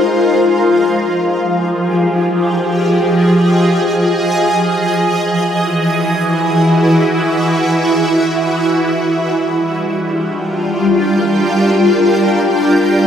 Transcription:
0.00 0.10 G#3 medium
0.00 1.87 D#4 medium
0.00 4.54 F4 medium
0.00 1.86 A#4 medium
0.00 1.87 C5 medium
0.09 4.54 F3 medium
0.37 8.99 G#4 medium
1.05 4.55 G4 medium
1.71 8.99 D#5 medium
4.55 8.99 E3 medium
4.80 9.00 F#4 medium
4.90 8.99 E4 medium
8.99 13.06 G3 medium
9.18 13.06 D4 medium
9.35 13.06 F4 medium
9.35 13.06 G5 medium
9.98 13.06 A#4 medium

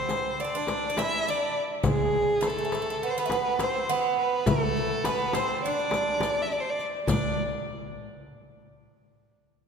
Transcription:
0.00 0.41 C4 medium
0.00 0.42 C5 medium
0.09 riq soft
0.09 darbuka tek medium
0.09 frame drum medium
0.39 0.47 D4 medium
0.39 1.00 D5 medium
0.39 darbuka ka soft
0.44 0.53 C4 medium
0.55 0.89 D4 medium
0.67 riq soft
0.67 darbuka tek medium
0.67 frame drum medium
0.90 0.97 D4 medium
0.97 1.28 E4 medium
0.97 1.31 E5 loud
0.97 riq soft
0.97 darbuka tek medium
0.97 frame drum medium
1.26 1.55 D4 medium
1.26 1.58 D5 medium
1.26 riq soft
1.26 darbuka ka soft
1.55 darbuka ka soft
1.83 2.45 G#3 medium
1.83 riq soft
1.83 frame drum medium
1.83 darbuka dum loud
1.89 2.49 G#4 medium
2.41 2.48 A3 medium
2.41 riq soft
2.41 darbuka tek medium
2.41 frame drum medium
2.47 2.57 A3 soft
2.47 3.08 A4 medium
2.59 2.64 A3 soft
2.65 2.72 A3 soft
2.72 2.81 A3 medium
2.72 riq soft
2.72 darbuka tek medium
2.82 2.88 A3 soft
2.90 2.96 A3 medium
3.02 3.15 B3 medium
3.02 darbuka ka soft
3.07 3.12 B4 medium
3.07 3.20 C5 medium
3.18 3.24 B3 medium
3.18 3.64 B4 medium
3.26 3.31 A3 medium
3.30 3.60 B3 medium
3.30 darbuka tek medium
3.30 frame drum medium
3.59 3.89 C4 medium
3.59 3.92 C5 medium
3.59 riq medium
3.59 darbuka tek medium
3.59 frame drum medium
3.89 4.43 B3 medium
3.89 4.18 B4 medium
3.89 riq soft
3.89 darbuka ka soft
4.18 4.49 B4 medium
4.18 darbuka ka soft
4.46 5.05 A3 medium
4.46 5.06 A4 medium
4.46 riq medium
4.46 frame drum medium
4.46 darbuka dum medium
4.77 riq soft
4.77 darbuka ka soft
5.04 5.34 B3 medium
5.04 5.35 B4 medium
5.04 riq soft
5.04 darbuka tek medium
5.04 frame drum medium
5.33 5.64 C4 medium
5.33 5.63 C5 medium
5.33 riq soft
5.33 darbuka tek medium
5.33 frame drum medium
5.64 6.41 D4 medium
5.64 6.44 D5 medium
5.64 riq soft
5.64 darbuka ka soft
5.78 riq soft
5.78 darbuka ka soft
5.91 riq soft
5.91 darbuka tek medium
5.91 frame drum medium
6.20 riq medium
6.20 darbuka tek medium
6.20 frame drum medium
6.42 6.54 E5 medium
6.51 6.62 D5 medium
6.51 riq soft
6.51 darbuka ka soft
6.60 6.72 C5 medium
6.70 6.79 D5 medium
6.79 riq soft
6.79 darbuka ka soft
7.07 7.36 D4 medium
7.07 7.35 D5 medium
7.07 riq medium
7.07 frame drum medium
7.07 darbuka dum medium

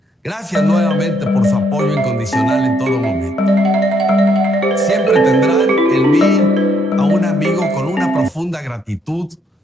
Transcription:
0.55 0.90 G3 medium
0.55 1.09 D5 medium
0.73 1.26 C5 medium
0.91 1.44 B4 medium
1.26 1.61 G3 medium
1.44 1.97 D5 medium
1.79 1.97 G4 medium
1.79 2.15 C5 soft
1.97 2.50 E5 medium
2.33 2.68 C4 medium
2.51 3.03 D5 medium
2.86 3.21 G4 medium
3.03 3.56 E5 medium
3.38 3.73 G3 medium
3.48 3.64 D5 medium
3.57 3.73 E5 medium
3.65 3.81 F#5 medium
3.74 3.90 E5 medium
3.82 3.99 D5 medium
3.91 4.07 E5 medium
4.00 4.16 F#5 medium
4.09 4.44 G3 medium
4.09 4.25 E5 medium
4.18 4.35 D5 medium
4.27 4.43 E5 medium
4.36 4.52 F#5 medium
4.44 4.61 E5 medium
4.53 4.70 D5 medium
4.62 4.80 G4 medium
4.62 4.78 C5 medium
4.71 4.87 B4 medium
4.80 4.97 C5 medium
4.90 5.05 D5 medium
4.99 5.14 B4 medium
5.07 5.23 A4 medium
5.16 5.50 C4 medium
5.16 5.32 B4 medium
5.24 5.40 C5 medium
5.34 5.49 B4 medium
5.42 5.58 G4 medium
5.51 5.67 A4 medium
5.60 5.76 B4 medium
5.69 5.85 G4 medium
5.78 5.94 E4 medium
5.86 6.02 F#4 medium
5.95 6.11 G4 medium
6.04 6.20 D4 medium
6.13 6.29 E4 medium
6.21 6.56 G3 medium
6.21 6.74 D5 medium
6.39 6.91 C5 medium
6.57 7.10 B4 medium
6.92 7.27 G3 medium
7.10 7.62 D5 medium
7.45 7.62 G4 medium
7.45 7.80 C5 medium
7.62 8.15 E5 medium
7.97 8.28 C4 medium
8.16 8.28 D5 medium

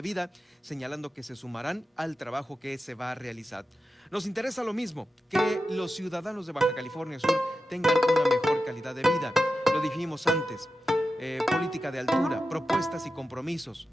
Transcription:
5.35 5.74 F#4 medium
5.35 7.21 A4 medium
5.74 7.25 A4 medium
6.61 7.30 B4 medium
7.24 7.90 C5 medium
7.29 7.83 C5 medium
7.84 9.04 B4 medium
7.88 7.94 B4 medium
7.95 8.01 B4 medium
8.03 8.07 B4 medium
8.08 8.14 B4 medium
8.16 8.22 B4 medium
8.25 8.30 B4 medium
8.31 8.36 B4 medium
8.44 10.34 A4 medium
8.44 9.03 A4 medium
9.04 9.42 B4 medium
9.04 9.34 B4 medium
9.36 9.67 C5 medium
9.36 9.65 C5 medium
9.66 10.23 C5 medium
9.66 10.34 C5 medium
10.27 10.84 B4 medium
10.27 12.06 B4 medium
10.88 11.38 A4 medium
10.88 12.79 A4 medium
11.40 11.47 A4 medium
11.48 12.04 F#4 medium
11.48 13.37 F#4 medium
12.08 12.46 E4 medium
12.08 12.72 E4 medium
12.46 12.64 C4 medium
12.70 13.37 E4 medium

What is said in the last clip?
vida, señalando que se sumarán al trabajo que se va a realizar. Nos interesa lo mismo, que los ciudadanos de Baja California Sur tengan una mejor calidad de vida. Lo dijimos antes. Eh, política de altura, propuestas y compromisos.